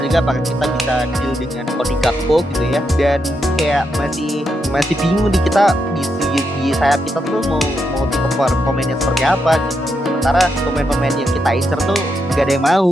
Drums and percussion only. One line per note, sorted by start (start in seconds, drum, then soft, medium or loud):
0.10 kick loud
0.10 shaker soft
0.45 shaker medium
0.64 high bongo medium
0.64 shaker soft
0.80 finger snap medium
0.80 shaker soft
0.99 shaker soft
1.15 kick loud
1.15 shaker medium
1.34 shaker soft
1.51 shaker soft
1.68 high bongo medium
1.68 shaker soft
1.85 shaker medium
2.04 finger snap medium
2.04 kick loud
2.04 shaker soft
2.19 high bongo medium
2.19 shaker soft
2.38 shaker soft
2.55 shaker medium
2.73 high bongo medium
2.73 shaker soft
2.89 kick loud
2.89 open hi-hat soft
2.89 shaker soft
3.25 shaker medium
3.43 open hi-hat medium
3.43 high bongo medium
3.43 shaker soft
3.59 finger snap medium
3.59 open hi-hat soft
3.59 shaker soft
3.94 kick loud
3.94 high bongo medium
3.94 shaker medium
4.13 open hi-hat soft
4.13 shaker soft
4.29 open hi-hat soft
4.29 shaker soft
4.46 high bongo medium
4.64 kick medium
4.64 shaker medium
4.82 finger snap medium
4.82 open hi-hat medium
4.82 shaker soft
4.98 open hi-hat soft
4.98 high bongo medium
4.98 shaker soft
5.18 shaker soft
5.34 shaker medium
5.52 open hi-hat soft
5.52 high bongo medium
5.52 shaker soft
5.68 kick loud
5.68 open hi-hat soft
5.68 shaker soft
6.03 shaker medium
6.22 open hi-hat soft
6.22 high bongo medium
6.22 shaker soft
6.38 finger snap medium
6.38 open hi-hat soft
6.38 shaker soft
6.73 kick medium
6.73 shaker medium
6.91 open hi-hat medium
6.91 shaker soft
7.08 open hi-hat soft
7.08 shaker soft
7.27 high bongo medium
7.43 shaker medium
7.61 finger snap medium
7.61 kick loud
7.61 open hi-hat medium
7.61 shaker soft
7.78 open hi-hat soft
7.78 high bongo medium
7.78 shaker soft
7.96 shaker soft
8.13 shaker medium
8.31 open hi-hat medium
8.31 high bongo medium
8.31 shaker soft
8.48 kick loud
8.48 open hi-hat soft
8.48 shaker soft
8.82 shaker medium
9.01 open hi-hat medium
9.01 high bongo medium
9.01 shaker soft
9.17 finger snap medium
9.17 open hi-hat soft
9.17 shaker soft
9.52 kick medium
9.52 high bongo medium
9.52 shaker medium
9.71 open hi-hat medium
9.71 shaker soft
9.87 open hi-hat soft
9.87 shaker soft
10.06 high bongo medium
10.22 kick medium
10.22 shaker medium
10.41 finger snap medium
10.41 open hi-hat medium
10.41 shaker soft
10.56 open hi-hat soft
10.56 high bongo medium
10.56 shaker soft
10.76 shaker soft
10.92 shaker medium
11.10 open hi-hat medium
11.10 high bongo medium
11.10 shaker soft
11.27 kick loud
11.27 open hi-hat soft
11.27 shaker soft
11.45 shaker soft
11.62 shaker medium
11.80 open hi-hat medium
11.80 high bongo medium
11.80 shaker soft
11.96 finger snap medium
11.96 open hi-hat soft
11.96 shaker soft
12.15 shaker soft
12.31 kick medium
12.31 shaker medium
12.50 open hi-hat medium
12.50 shaker soft
12.66 open hi-hat soft
12.66 shaker soft